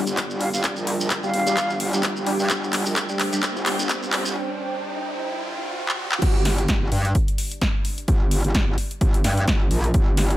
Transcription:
Already playing: analog synth pad G3 D4 D5 G5, riser
0.07 wobble bass G1, closed hi-hat, shekere
0.17 kick, clap, closed hi-hat, shekere
0.30 shekere
0.41 flute F5, open hi-hat
0.54 wobble bass G1, flute F5, shekere
0.64 kick, clap, closed hi-hat, shekere
0.76 wobble bass A#1, shekere
0.87 open hi-hat
1.01 shekere
1.10 kick, clap, closed hi-hat, shekere
1.23 wobble bass G1, synth stab G3 D4 G4, flute F5, shekere
1.34 wobble bass G1, open hi-hat
1.47 synth stab G3 D4 G4, closed hi-hat, shekere
1.57 wobble bass G1, kick, clap, closed hi-hat, shekere
1.70 shekere
1.80 open hi-hat
1.93 synth stab G3 D4 G4, closed hi-hat, shekere
2.03 wobble bass F1, kick, clap, closed hi-hat, shekere
2.17 wobble bass G1, shekere
2.26 synth stab G3 D4 G4, open hi-hat
2.39 wobble bass G2, shekere
2.50 wobble bass G1, analog synth pad C5, kick, clap, closed hi-hat, shekere
2.64 shekere
2.73 clap, open hi-hat
2.86 wobble bass A#1, shekere
2.96 kick, clap, closed hi-hat, shekere
3.09 synth stab G3 D4 G4, shekere
3.19 clap, open hi-hat
3.33 synth stab G3 D4 G4, closed hi-hat, shekere
3.43 kick, clap, closed hi-hat, shekere
3.56 wobble bass G1, shekere
3.66 wobble bass G1, synth stab G3 D4 G4, clap, open hi-hat
3.79 wobble bass G1, closed hi-hat, shekere
3.89 kick, clap, closed hi-hat, shekere
4.03 shekere
4.13 clap, open hi-hat
4.25 wobble bass G1, shekere
5.89 clap
6.12 clap
6.22 wobble bass G1, analog synth pad D4 G4 D5, kick, closed hi-hat, crash
6.45 snare, open hi-hat
6.58 closed hi-hat
6.68 wobble bass G1, kick, snare, closed hi-hat
6.82 wobble bass G1
6.92 wobble bass G2, open hi-hat
7.05 closed hi-hat
7.15 kick, closed hi-hat
7.28 closed hi-hat
7.38 open hi-hat
7.51 closed hi-hat
7.61 kick, snare, closed hi-hat
7.85 open hi-hat
7.98 closed hi-hat
8.08 wobble bass G1, kick, closed hi-hat
8.31 open hi-hat
8.44 wobble bass G1, closed hi-hat
8.55 kick, snare, closed hi-hat
8.68 wobble bass G1
8.78 open hi-hat
8.91 closed hi-hat
9.01 wobble bass G1, kick, closed hi-hat
9.14 closed hi-hat
9.24 wobble bass G2, snare, open hi-hat
9.37 closed hi-hat
9.48 wobble bass G1, kick, snare, closed hi-hat
9.71 wobble bass A#1, open hi-hat
9.84 closed hi-hat
9.94 wobble bass G1, kick, closed hi-hat
10.17 snare, open hi-hat
10.30 closed hi-hat

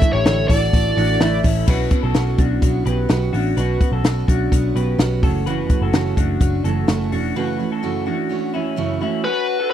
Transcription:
Already playing: clean electric guitar A3 E4, harp D4, lead electric guitar E5
0.01 steel-string acoustic guitar E3 A3 E4 A4, kick, hi-hat pedal, open hi-hat
0.13 picked electric bass A1, clean electric guitar E4 G4, lead electric guitar C#5
0.25 picked electric bass A1, steel-string acoustic guitar A2 D3 E3 A3 E4 A4, snare, hi-hat pedal, open hi-hat
0.48 picked electric bass A1, steel-string acoustic guitar E3 A3 E4 A4, clean electric guitar F#4 A4, lead electric guitar D5, kick, hi-hat pedal, open hi-hat
0.72 picked electric bass A1, steel-string acoustic guitar E3 A3 E4 A4, kick, hi-hat pedal, open hi-hat
0.96 picked electric bass A1, steel-string acoustic guitar E3 A3 E4 A4, clean electric guitar D4 F#4, hi-hat pedal, open hi-hat
1.20 picked electric bass A1, steel-string acoustic guitar A2 D3 E3 A3 E4 A4, clean electric guitar A3 E4, harp E4, snare, hi-hat pedal, open hi-hat
1.43 picked electric bass A1, steel-string acoustic guitar E3 A3 E4 A4, clean electric guitar C#4 E4, kick, hi-hat pedal, open hi-hat
1.66 picked electric bass B1, steel-string acoustic guitar B2 F#3 B3 C#4 F#4, clean electric guitar F#4 B4, kick, crash
1.90 steel-string acoustic guitar B3 C#4 F#4, kick, closed hi-hat
2.03 picked electric bass B1, clean electric guitar F#4 A4
2.14 picked electric bass B1, steel-string acoustic guitar B2 F#3 B3 C#4 F#4, snare, closed hi-hat
2.38 picked electric bass B1, steel-string acoustic guitar B3 C#4 F#4, clean electric guitar D4 F#4, kick, closed hi-hat
2.62 picked electric bass B1, steel-string acoustic guitar F#3 B3 C#4 F#4, kick, closed hi-hat
2.85 picked electric bass B1, steel-string acoustic guitar B3 C#4 F#4, clean electric guitar G4 B4, closed hi-hat
3.09 picked electric bass B1, steel-string acoustic guitar B2 F#3 B3 C#4 F#4, snare, closed hi-hat
3.33 picked electric bass A1, steel-string acoustic guitar B3 C#4 F#4, clean electric guitar D4 F#4, open hi-hat
3.57 picked electric bass B1, steel-string acoustic guitar B2 F#3 B3 C#4 F#4, clean electric guitar F#4 B4, closed hi-hat
3.81 steel-string acoustic guitar B3 C#4 F#4, kick, closed hi-hat
3.92 picked electric bass B1, clean electric guitar F#4 A4
4.04 picked electric bass B1, steel-string acoustic guitar B2 F#3 B3 C#4 F#4, snare, closed hi-hat
4.28 picked electric bass B1, steel-string acoustic guitar B3 C#4 F#4, clean electric guitar D4 F#4, kick, closed hi-hat
4.52 picked electric bass B1, steel-string acoustic guitar F#3 B3 C#4 F#4, kick, closed hi-hat
4.75 picked electric bass B1, steel-string acoustic guitar B3 C#4 F#4, clean electric guitar G4 B4, closed hi-hat
4.98 picked electric bass B1, steel-string acoustic guitar B2 F#3 B3 C#4 F#4, snare, closed hi-hat
5.23 picked electric bass F#1, steel-string acoustic guitar E3 A3 C#4 F#4, clean electric guitar F#4 A4, kick, open hi-hat
5.46 steel-string acoustic guitar F#2 C#3 E3 A3 C#4 F#4, clean electric guitar F#4 B4, closed hi-hat
5.69 steel-string acoustic guitar E3 A3 C#4 F#4, kick, closed hi-hat
5.82 picked electric bass F#1, clean electric guitar F#4 A4
5.93 picked electric bass F#1, steel-string acoustic guitar F#2 C#3 E3 A3 C#4 F#4, snare, closed hi-hat
6.16 picked electric bass F#1, steel-string acoustic guitar E3 A3 C#4 F#4, clean electric guitar D4 F#4, kick, closed hi-hat
6.40 picked electric bass F#1, steel-string acoustic guitar E3 A3 C#4 F#4, kick, closed hi-hat
6.64 picked electric bass F#1, steel-string acoustic guitar E3 A3 C#4 F#4, clean electric guitar F#4 A4, closed hi-hat
6.88 picked electric bass F#1, steel-string acoustic guitar F#2 C#3 E3 A3 C#4 F#4, snare, closed hi-hat
7.12 picked electric bass E1, steel-string acoustic guitar E3 A3 C#4 F#4, clean electric guitar D4 F#4, open hi-hat
7.36 steel-string acoustic guitar F#2 C#3 E3 A3 C#4 F#4, clean electric guitar F#4 B4
7.59 steel-string acoustic guitar E3 A3 C#4 F#4
7.72 clean electric guitar F#4 A4
7.83 steel-string acoustic guitar F#2 C#3 E3 A3 C#4 F#4
8.06 steel-string acoustic guitar E3 A3 C#4 F#4, clean electric guitar D4 F#4
8.29 steel-string acoustic guitar E3 A3 C#4 F#4
8.53 steel-string acoustic guitar E3 A3 C#4 F#4, clean electric guitar C#4 E4
8.76 steel-string acoustic guitar F#2 C#3 E3 A3 C#4 F#4
9.01 steel-string acoustic guitar E3 A3 C#4 F#4, clean electric guitar C#4 E4
9.24 clean electric guitar C#4 F#4, lead electric guitar B4
9.60 clean electric guitar F#4 A4

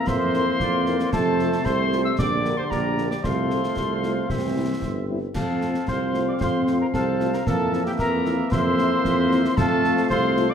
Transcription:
Already playing: trombone section E3 A#3
0.07 tuba F2, woodwind section A#4 E5, cornet C5, piccolo C6, concert bass drum, snare
0.34 french horn section C4 E4 A#4, snare
0.60 tuba F2, woodwind section D5, concert bass drum, snare
0.86 french horn section C4 E4 A#4, snare
0.99 snare
1.12 tuba F2, trombone section C3 A3, woodwind section A4 C5, cornet A4, piccolo A5, concert bass drum, snare, crash
1.39 french horn section C4 F4 A4, snare
1.52 snare
1.64 tuba C2, woodwind section A4 C5, cornet C5, piccolo C6, concert bass drum, snare
1.92 french horn section C4 F4 A4, snare
2.05 cornet E5, piccolo E6
2.18 tuba A#1, trombone section D3 G3, woodwind section G4 D5, cornet D5, piccolo D6, concert bass drum, snare
2.45 french horn section A#3 G4 A#4, snare
2.57 cornet C5, piccolo C6
2.70 tuba A#1, woodwind section G4 D5, cornet A#4, piccolo A#5, concert bass drum, snare
2.98 french horn section A#3 G4 A#4, snare
3.10 cornet D5, piccolo D6, snare
3.23 tuba C2, trombone section F3 A3, woodwind section A4 F5, cornet C5, piccolo C6, concert bass drum, snare
3.50 french horn section A3 C4 F4, snare
3.64 snare
3.76 tuba C2, concert bass drum, snare
4.02 french horn section A3 C4 F4, snare
4.29 tuba C2, trombone section E3 C4, woodwind section C5 E5, concert bass drum, snare
4.55 french horn section G3 C4 E4
4.82 tuba G1, concert bass drum, snare
5.08 french horn section G3 C4 E4
5.35 tuba F2, trombone section F3 C4, cornet A4, woodwind section C5 F5, piccolo A5, concert bass drum, snare, crash
5.61 french horn section A3 C4 F4, snare
5.74 snare
5.88 tuba C2, cornet C5, woodwind section C5 F5, piccolo C6, concert bass drum, snare
6.14 french horn section A3 C4 F4, snare
6.28 cornet D5, piccolo D6
6.40 tuba F2, cornet C5, woodwind section C5 F5, piccolo C6, concert bass drum, snare
6.67 french horn section A3 C4 F4, snare
6.81 cornet A#4, piccolo A#5
6.93 tuba C2, cornet A4, woodwind section C5 F5, piccolo A5, concert bass drum, snare
7.20 french horn section A3 C4 F4, snare
7.33 cornet A#4, piccolo A#5, snare
7.46 tuba F2, trombone section E3 A#3, cornet A4, woodwind section A#4 E5, piccolo A5, concert bass drum, snare
7.72 french horn section A#3 C4 E4, snare
7.86 cornet G4, piccolo G5, snare
7.98 tuba F2, woodwind section A#4 E5, cornet A#4, piccolo A#5, concert bass drum, snare
8.26 french horn section A#3 C4 E4, snare
8.51 tuba F2, woodwind section A#4 E5, cornet C5, piccolo C6, concert bass drum, snare
8.78 french horn section A#3 C4 E4, snare
9.04 tuba F2, concert bass drum, snare
9.31 french horn section A#3 C4 E4, snare
9.45 snare
9.57 tuba F2, trombone section F3 A3, cornet A4, woodwind section A4 F5, piccolo A5, concert bass drum, snare, crash
9.84 french horn section A3 C4 F4, snare
9.97 snare
10.09 tuba C2, woodwind section A4 F5, cornet C5, piccolo C6, concert bass drum, snare
10.36 french horn section A3 C4 F4, snare
10.50 cornet D5, piccolo D6

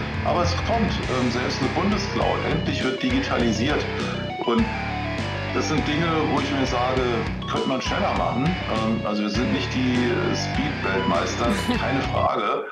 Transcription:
Already playing: picked electric bass D1, distorted electric guitar D2 A2 D3
0.00 mid tom
0.15 mid tom
0.44 picked electric bass F1, distorted electric guitar F2 C3 F3, mid tom
0.59 floor tom
0.73 picked electric bass B0, distorted electric guitar B1 F#2 B2, floor tom
0.88 floor tom
1.02 picked electric bass B0, distorted electric guitar B1 F#2 B2, kick, crash
1.62 picked electric bass C1, distorted electric guitar C2 G2 C3, snare, crash
1.77 lead electric guitar F#4
1.91 picked electric bass B0, distorted electric guitar B1 F#2 B2, lead electric guitar G4, kick
2.07 lead electric guitar A#4
2.20 picked electric bass F#1, distorted electric guitar F#2 C#3 F#3, lead electric guitar B4, kick, crash
2.38 lead electric guitar C#5
2.50 picked electric bass B0, distorted electric guitar B1 F#2, lead electric guitar D5, kick
2.67 lead electric guitar D#5
2.81 lead electric guitar D5, snare, crash
2.98 lead electric guitar C#5
3.09 picked electric bass B0, distorted electric guitar B1 F#2 B2, lead electric guitar B4, kick
3.26 lead electric guitar C#5
3.39 picked electric bass B0, distorted electric guitar B1 F#2, lead electric guitar D5, kick, crash
3.55 lead electric guitar C#5
3.69 picked electric bass C1, distorted electric guitar C2 G2 C3, lead electric guitar B4, kick
3.85 lead electric guitar A4
3.99 picked electric bass B0, distorted electric guitar B1 F#2, lead electric guitar B4, snare, crash
4.15 lead electric guitar D5
4.30 lead electric guitar F#5
4.43 lead electric guitar B5
4.58 picked electric bass D1, distorted electric guitar D2 A2 D3, lead electric guitar A5, kick, crash
4.74 lead electric guitar G5
4.90 lead electric guitar F#5
5.05 lead electric guitar E5
5.18 picked electric bass G1, distorted electric guitar G2 D3 G3, lead electric guitar D5, snare, crash
5.35 lead electric guitar C#5
5.49 lead electric guitar E5
5.64 lead electric guitar G5
5.77 picked electric bass B0, distorted electric guitar B1 F#2 B2, lead electric guitar F#5, kick, crash
5.92 lead electric guitar E5
6.08 lead electric guitar F#5
6.18 lead electric guitar G5
6.29 lead electric guitar E5
6.37 picked electric bass C1, distorted electric guitar C2 G2 C3, lead electric guitar D5, snare, crash
6.67 picked electric bass B0, distorted electric guitar B1 F#2 B2, kick
6.96 picked electric bass F#1, distorted electric guitar F#2 C#3 F#3, kick, crash
7.26 picked electric bass B0, distorted electric guitar B1 F#2, kick
7.42 lead electric guitar C#6
7.56 lead electric guitar B5, snare, crash
7.72 lead electric guitar C#6
7.86 picked electric bass B0, distorted electric guitar B1 F#2 B2, lead electric guitar B5, kick
8.02 lead electric guitar G5
8.16 picked electric bass B0, distorted electric guitar B1 F#2, lead electric guitar F#5, kick, crash
8.46 picked electric bass C1, distorted electric guitar C2 G2 C3, kick
8.62 lead electric guitar D5
8.75 picked electric bass B0, distorted electric guitar B1 F#2, lead electric guitar C#5, snare, crash
9.35 picked electric bass D1, distorted electric guitar D2 A2 D3, kick, crash
9.94 picked electric bass G1, distorted electric guitar G2 D3 G3, snare, crash
10.10 lead electric guitar C#5
10.24 lead electric guitar D5
10.39 lead electric guitar F5
10.54 picked electric bass B0, distorted electric guitar B1 F#2 B2, lead electric guitar F#5, kick, crash
10.69 lead electric guitar G5
10.83 lead electric guitar A5
10.98 lead electric guitar B5
11.13 picked electric bass C1, distorted electric guitar C2 G2 C3, lead electric guitar D6, snare, crash
11.44 picked electric bass B0, distorted electric guitar B1 F#2 B2, kick
11.58 lead electric guitar B5
11.72 picked electric bass F#1, distorted electric guitar F#2 C#3 F#3, lead electric guitar A5, kick, crash
11.88 lead electric guitar G5
12.02 picked electric bass B0, distorted electric guitar B1 F#2, lead electric guitar F#5, kick
12.17 lead electric guitar E5

